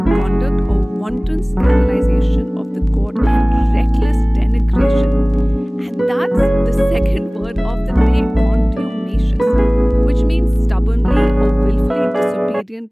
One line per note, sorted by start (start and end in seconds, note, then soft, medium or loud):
0.00 1.56 F#3 medium
0.00 1.58 A3 medium
0.05 0.65 F#1 loud
0.05 1.60 C#4 medium
0.05 1.61 E4 soft
0.05 1.64 F#4 medium
0.11 1.63 G#4 medium
0.69 0.82 G#1 loud
1.08 1.14 E1 soft
1.23 1.59 E1 medium
1.57 3.15 F#3 medium
1.57 3.16 B3 medium
1.63 1.85 B1 loud
1.63 3.18 C#4 medium
1.63 3.19 D4 medium
1.63 3.17 B4 medium
1.69 3.21 A4 medium
1.87 1.93 A1 soft
2.02 2.38 A1 loud
2.81 3.03 G#1 medium
3.16 4.73 A3 medium
3.16 4.74 B3 medium
3.21 3.57 A1 loud
3.21 4.76 C#4 medium
3.21 4.77 E4 medium
3.21 3.97 A4 medium
3.27 4.79 G#5 medium
3.60 4.75 A1 medium
4.02 4.80 A4 medium
4.73 6.30 F#3 medium
4.73 6.32 B3 medium
4.79 5.53 G#1 loud
4.79 6.33 C#4 medium
4.79 6.35 D4 medium
4.79 5.99 C#5 medium
4.85 6.36 G#4 medium
5.99 6.38 B4 medium
6.31 7.88 F#3 medium
6.31 7.90 A3 medium
6.37 6.96 F#1 loud
6.37 7.91 C#4 medium
6.37 7.93 E4 medium
6.37 6.77 C#5 medium
6.43 7.94 G#4 medium
6.78 7.58 C#5 loud
7.01 7.14 G#1 medium
7.40 7.46 E1 soft
7.55 7.91 E1 medium
7.55 7.93 E5 loud
7.89 9.46 F#3 medium
7.89 9.48 B3 medium
7.95 8.17 B1 loud
7.95 9.46 A3 medium
7.95 9.51 D4 medium
7.95 8.36 F#5 loud
8.01 9.52 A4 medium
8.19 8.25 A1 soft
8.34 8.70 A1 loud
8.34 8.76 E5 medium
8.76 9.39 D5 loud
9.13 9.35 G#1 medium
9.40 10.92 B4 medium
9.47 11.04 A3 medium
9.47 11.06 B3 medium
9.52 9.88 A1 loud
9.52 11.07 C#4 medium
9.52 11.09 E4 medium
9.59 11.10 G#4 medium
9.92 11.06 A1 medium
11.05 12.62 F#3 medium
11.05 12.62 B3 medium
11.10 11.85 G#1 loud
11.10 12.62 D4 medium
11.10 12.53 C#5 medium
11.17 11.91 G#4 medium
11.90 12.13 B4 medium
11.90 12.13 E5 medium
12.15 12.52 G#4 medium
12.15 12.52 D5 medium
12.54 12.62 G#4 medium
12.54 12.62 C#5 medium